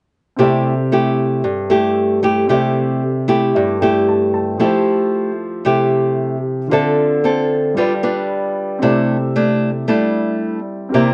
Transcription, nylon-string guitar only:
0.39 C3 A3 E4 G4
0.92 A3 E4 G4
1.44 G2
1.70 A3 E4 G4
2.23 A3 E4 G4
2.49 C3 A3 E4 G4
3.28 A3 E4 G4
3.56 G2
3.82 A3 E4 G4
4.60 F3 A3 E4 G4
5.65 C3 A3 E4 G4
6.71 D3 C4 F4 A4
7.24 C4 F4 A4
7.77 G3 D4 F4 B4
8.03 D4 F4 B4
8.82 C3 A3 D4 E4
9.36 A3 D4 E4
9.88 G3 A3 D4 E4
10.94 C3 A#3 E4 G4

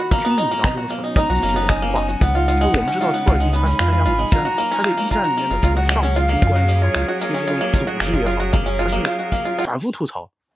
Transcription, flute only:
Already playing: B5
0.12 A#5
1.16 A#5
1.69 G#5
2.23 F#5
3.54 B5
4.33 A#5
5.11 A#5
5.77 F#5
6.16 F5
6.82 C#5
7.21 C#5
9.06 F5
9.59 F#5

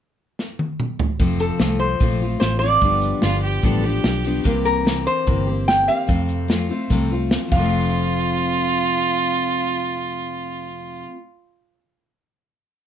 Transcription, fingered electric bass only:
1.19 F1
1.60 C2
2.01 A#1
2.41 A1
2.82 G1
3.23 G1
3.63 A1
4.04 B1
4.45 C2
5.27 G1
6.09 F2
6.90 C2
7.52 F1

